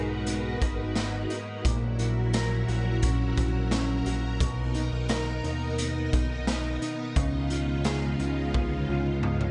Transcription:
Already playing: B1 G#2 G#3 B3 D#4 F#4 G#4 A#4 B4
0.27 B3, closed hi-hat
0.62 G#1 D#4, kick, closed hi-hat
0.96 B3, snare, closed hi-hat
1.30 D#4, closed hi-hat
1.65 A#1 A#2 F#3 E4 A#4, kick, closed hi-hat
1.99 F#4, closed hi-hat
2.33 A#4, snare, closed hi-hat
2.68 A#1 F#4, closed hi-hat
3.03 C#4, kick, closed hi-hat
3.37 A#1 F#4, kick, closed hi-hat
3.71 C#4, snare, closed hi-hat
4.06 A#1 F#4, closed hi-hat
4.40 B1 B2 B3 D#4, kick, closed hi-hat
4.74 D#4, closed hi-hat
4.92 B1
5.09 A#4, snare, closed hi-hat
5.44 D#2 D#4, closed hi-hat
5.78 B3, closed hi-hat
6.13 B1 D#4, kick, closed hi-hat
6.47 B3, snare, closed hi-hat
6.82 D#4, closed hi-hat
7.16 C#2 C#3 G#3 F4, kick, closed hi-hat
7.50 F4, closed hi-hat
7.84 G#4, snare, closed hi-hat
8.20 C#2 F4, closed hi-hat
8.54 B3, kick, high tom
8.89 C#2 F4
9.23 B3, mid tom
9.41 mid tom

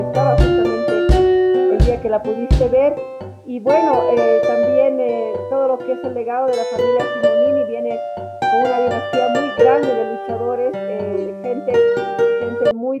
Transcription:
Already playing: B2 G3 D4
0.13 C3 D5
0.38 D3 F4, kick
0.65 D5
0.88 F4
1.09 D3 F#4, kick
1.54 C4
1.80 D3, kick
2.24 C4
2.51 D3, kick
2.97 C5
3.21 G2
3.67 F4 A4
3.93 G2 B4
4.17 D5
4.43 D5
4.63 G2
5.09 B4
5.34 G2
5.80 F4
6.04 G2
6.48 B4
6.53 A4
6.75 G2 B4
7.00 D5
7.23 D5
7.46 G2
7.90 F5
8.17 G2
8.42 G5
8.61 B4 F5
8.87 G2 D5
9.13 F5
9.35 D5
9.58 G2 A#4
9.83 G4
10.29 G2
10.73 G3
10.99 G2
11.44 F5
11.70 G2
11.74 A#4
11.97 G4
12.19 A#4
12.41 G2
12.65 D5

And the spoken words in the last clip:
estaba justamente el día que la pudiste ver. Y bueno, eh, también eh, todo lo que es el legado de la familia Simonini viene con una dinastía muy grande de luchadores, eh, gente, gente muy